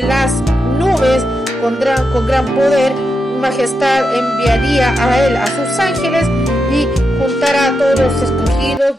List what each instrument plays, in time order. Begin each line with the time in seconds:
Already playing: fingered electric bass A#1, nylon-string guitar A#2 D4 A4, tine electric piano A#3 D4
0.00 tine electric piano E4 G#4, alto saxophone G4
0.08 tine electric piano G4
0.47 fingered electric bass A#1, nylon-string guitar A#2 E4, kick, closed hi-hat
0.97 nylon-string guitar D4 E4, alto saxophone A4, closed hi-hat
1.47 nylon-string guitar D4, alto saxophone A#4, finger snap, closed hi-hat
1.97 fingered electric bass C2, alto saxophone A4, closed hi-hat
2.43 nylon-string guitar D3, tine electric piano A3 C4
2.49 tine electric piano E4 G4, alto saxophone G4
2.96 nylon-string guitar C4
3.98 alto saxophone E5
4.43 fingered electric bass C2, nylon-string guitar C3, ambient pad F3 A#3 G4, tine electric piano A#3 D4, kick, closed hi-hat
4.47 ambient pad C4, tine electric piano F4, alto saxophone G5
4.52 tine electric piano G4
4.96 nylon-string guitar A#3, alto saxophone F5, closed hi-hat
5.46 nylon-string guitar F4, alto saxophone E5, finger snap, closed hi-hat
5.96 alto saxophone D5, muted fingered electric bass stroke, closed hi-hat
6.22 fingered electric bass A#1
6.46 fingered electric bass C2, nylon-string guitar A#3, alto saxophone C5, closed hi-hat
6.96 fingered electric bass A#1, alto saxophone A#4, kick, closed hi-hat
7.46 nylon-string guitar G4, finger snap, closed hi-hat
7.93 fingered electric bass F1, ambient pad D#3 A3 G4 D5, nylon-string guitar F3, tine electric piano A3 D4, closed hi-hat
7.98 tine electric piano D#4 F#4, alto saxophone A4
8.08 tine electric piano G4
8.46 nylon-string guitar F3, alto saxophone C5, kick, closed hi-hat